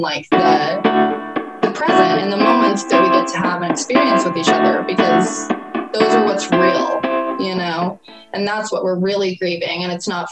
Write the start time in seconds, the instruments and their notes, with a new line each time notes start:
0.32 clean electric guitar A2 D3 A3 F#4
0.58 muted clean electric guitar stroke
0.85 clean electric guitar A2 D3 A3 F#4
1.11 muted clean electric guitar stroke
1.36 muted clean electric guitar stroke
1.63 muted clean electric guitar stroke
1.88 clean electric guitar A2 D3 A3 F#4
2.15 muted clean electric guitar stroke
2.40 clean electric guitar C4 E4 G4 C5
2.67 muted clean electric guitar stroke
2.92 clean electric guitar C4 E4 G4 C5
3.18 muted clean electric guitar stroke
3.44 muted clean electric guitar stroke
3.70 muted clean electric guitar stroke
3.95 clean electric guitar C4 E4 G4 C5
4.21 muted clean electric guitar stroke
4.47 clean electric guitar A2 D3 A3 F#4
4.73 muted clean electric guitar stroke
4.99 clean electric guitar A2 D3 A3 F#4
5.24 muted clean electric guitar stroke
5.50 muted clean electric guitar stroke
5.75 muted clean electric guitar stroke
6.00 clean electric guitar A2 D3 A3 F#4
6.27 muted clean electric guitar stroke
6.52 clean electric guitar C4 E4 G4 C5
6.78 muted clean electric guitar stroke
7.04 clean electric guitar C4 E4 G4 C5
7.31 muted clean electric guitar stroke
7.57 muted clean electric guitar stroke
7.82 muted clean electric guitar stroke
8.08 clean electric guitar A3 C#4 E4 A4
8.34 muted clean electric guitar stroke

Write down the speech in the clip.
like the the present and the moments that we get to have an experience with each other because those are what's real, you know? And that's what we're really grieving. And it's not